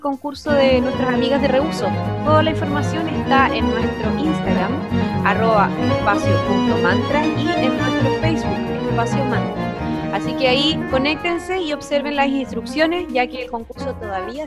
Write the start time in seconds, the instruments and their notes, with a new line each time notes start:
0.45 double bass section D#2, lute A#3 D#4 F#4, violin section A#5
0.49 cello section D#2, lute D#2, viola section D#3, cello A#3, violin section A#4
0.60 viola section F#3, cello B3, violin section B4 B5
0.71 double bass section D#2, lute D#2, cello section D#2, viola section D#3
0.82 viola section F#3, cello C#4, violin section C#5 C#6
0.93 double bass section D#2, lute D#2, cello section D#2, viola section D#3, cello B3, violin section B4 B5
1.05 viola section F#3
1.15 double bass section D#2, cello section D#2, lute D#2, viola section D#3, cello A#3, violin section A#4 A#5
1.27 viola section F#3
1.37 double bass section D#2, cello section D#2, lute D#2, viola section D#3, cello G#3, violin section G#4 G#5
1.50 viola section F#3
1.59 double bass section D#2, lute D#2, cello section D#2, viola section D#3, cello F#3, violin section F#4 F#5
1.72 viola section F#3
1.76 lute G#3 B3 D#4
1.81 double bass section G#1, lute G#2 G#4, cello section G#2, cello G#3, viola section G#3, violin section G#4 G#5
1.93 cello F3, viola section B3, violin section F4 F5
2.04 double bass section G#1, lute G#2, cello section G#2, cello F#3, viola section G#3, violin section F#4 F#5
2.16 cello G#3, viola section B3, violin section G#4 G#5
2.26 double bass section G#1, lute G#2, cello section G#2, viola section G#3, cello A#3, violin section A#4 A#5
2.38 cello G#3, viola section B3, violin section G#4 G#5
2.49 double bass section G#1, lute G#2, cello section G#2, viola section G#3
2.60 cello F#3, viola section B3, violin section F#4 F#5
2.70 double bass section G#1, lute G#2, cello section G#2, viola section G#3
2.82 cello F3, viola section B3, violin section F4 F5
2.92 double bass section G#1, lute G#2, cello section G#2, viola section G#3
3.04 cello D#3, viola section B3, violin section D#4 D#5
3.10 lute A#3 D#4 F#4
3.14 lute D#2, double bass section D#2, cello section D#2, viola section D#3, cello A#3, violin section A#4 A#5
3.26 viola section F#3, cello B3, violin section B4 B5
3.37 double bass section D#2, cello section D#2, lute D#2, viola section D#3
3.48 viola section F#3, cello C#4, violin section C#5 C#6
3.58 lute D#2, double bass section D#2, cello section D#2, viola section D#3, cello B3, violin section B4 B5
3.71 viola section F#3
3.80 double bass section D#2, cello section D#2, lute D#2, viola section D#3, cello A#3, violin section A#4 A#5
3.93 viola section F#3
4.02 double bass section D#2, cello section D#2, lute D#2, viola section D#3, cello G#3, violin section G#4 G#5
4.14 viola section F#3
4.25 double bass section D#2, lute D#2, cello section D#2, viola section D#3, cello F#3, violin section F#4 F#5
4.36 viola section F#3
4.43 lute A#3 D#4 F#4, violin section A#5
4.47 double bass section F#1, lute F#2, cello section F#2, viola section F#3, cello A#3, violin section A#4
4.58 viola section D#3, cello F3, violin section F4 F5
4.68 double bass section F#1, lute F#2, cello section F#2, cello F#3, viola section F#3, violin section F#4 F#5
4.80 viola section D#3, cello G#3, violin section G#4 G#5
4.90 double bass section F#1, lute F#2, cello section F#2, viola section F#3, cello A#3, violin section A#4 A#5
5.01 viola section D#3, cello G#3, violin section G#4 G#5
5.13 double bass section F#1, lute F#2, cello section F#2, viola section F#3
5.23 viola section D#3, cello F#3, violin section F#4 F#5
5.35 double bass section F#1, lute F#2, cello section F#2, viola section F#3
5.45 viola section D#3, cello F3, violin section F4 F5
5.57 double bass section F#1, lute F#2, cello section F#2, viola section F#3
5.67 cello D#3, viola section D#3, violin section D#4 D#5
5.75 lute G#3 B3 F4
5.79 double bass section G#1, lute G#2, cello section G#2, viola section G#3, cello B3, violin section B4 B5
5.89 viola section F3, cello C#4, violin section C#5 C#6
6.01 double bass section G#1, lute G#2, cello section G#2, viola section G#3
6.12 viola section F3, cello D#4, violin section D#5 D#6
6.23 double bass section G#1, lute G#2, cello section G#2, viola section G#3, cello C#4, violin section C#5 C#6
6.35 viola section F3
6.45 double bass section G#1, lute G#2, cello section G#2, viola section G#3, cello B3, violin section B4 B5
6.57 viola section F3
6.67 double bass section G#1, lute G#2, cello section G#2, viola section G#3, cello A#3, violin section A#4 A#5
6.79 viola section F3
6.89 double bass section G#1, lute G#2, cello section G#2, viola section G#3, cello B3, violin section B4 B5
7.01 viola section F3, cello C#4, violin section C#5 C#6
7.07 lute G#3 A#3 F4
7.11 double bass section A#1, lute A#2, cello section A#2, viola section A#3, cello D4, violin section D5 D6
7.23 viola section G#3, cello D#4, violin section D#5 D#6
7.34 double bass section A#1, lute A#2, cello section A#2, viola section A#3
7.45 viola section G#3, cello F4, violin section F5 F6
7.56 double bass section A#1, lute A#2, cello section A#2, viola section A#3, cello D#4, violin section D#5 D#6
7.67 viola section G#3
7.78 double bass section A#1, lute A#2, cello section A#2, viola section A#3, cello D4, violin section D5 D6
7.89 viola section G#3
8.00 double bass section A#1, lute A#2, cello section A#2, cello A#3, viola section A#3, violin section A#4 A#5
8.12 viola section G#3
8.22 double bass section A#1, lute A#2, cello section A#2, cello G#3, viola section A#3, violin section G#4 G#5
8.34 viola section G#3, cello A#3, violin section A#4 A#5
8.41 double bass section D#2, lute D#3 A#3 D#4, cello section D#3, cello G#3, violin section G#4 G#5
8.45 viola section A#3
8.56 viola section F#3, cello A#3, violin section A#4 A#5
8.66 double bass section D#2, lute D#3, cello section D#3, viola section A#3
8.77 viola section F#3, cello B3, violin section B4 B5
8.84 lute G#3 B3 D#4, violin section A#4
8.89 double bass section B1, lute B2, cello section B2, cello A#3, viola section B3, violin section A#5
9.00 viola section G#3
9.11 double bass section B1, lute B2, cello section B2, cello G#3, viola section B3, violin section G#4 G#5
9.22 viola section G#3
9.29 lute G#3 A#3 D4, violin section F#4
9.34 double bass section A#1, lute A#2, cello section A#2, cello F#3, viola section A#3, violin section F#5
9.45 viola section G#3
9.56 double bass section A#1, lute A#2, cello section A#2, cello F3, viola section A#3, violin section F4 F5
9.68 viola section G#3
9.75 double bass section D#2, lute D#3 A#3 D#4, cello D#3, cello section D#3, viola section A#3, violin section D#4 D#5
9.90 viola section F#3
10.01 double bass section D#2, lute D#3, cello section D#3, viola section A#3
10.13 viola section F#3
10.23 double bass section D#2, lute D#3, cello section D#3, viola section A#3
10.36 viola section F#3
10.46 double bass section D#2, lute D#3, cello section D#3, viola section A#3, cello C#4
10.58 viola section F#3
10.69 double bass section D#2, lute D#3, cello section D#3, viola section A#3, cello D#4
10.81 viola section F#3, cello F4
10.91 double bass section D#2, cello section D#3, lute D#3, viola section A#3, cello F#4
11.04 viola section F#3
11.09 lute A#3 C#4
11.14 cello section F#2, lute F#2, cello G#4
11.26 cello F#4
11.36 cello F4
11.59 cello D#4, viola section A#4, violin section C#5
11.70 cello C#4
11.92 cello B3
12.03 cello A#3, viola section A#4, violin section C#5
12.15 cello B3
12.26 cello A#3
12.42 lute G#3 C4
12.47 cello section F#2, lute F#2, cello G#3
12.59 cello A#3
12.69 cello C4
12.82 cello C#4
12.91 cello D#4, viola section C5, violin section C5 G#5
13.35 viola section C5, violin section C5 G#5
13.75 lute G#3 B3 C#4
13.79 cello section F2, lute F2, cello C#4
14.02 cello F4
14.14 cello F#4
14.24 cello F4, viola section B4, violin section C#5 G#5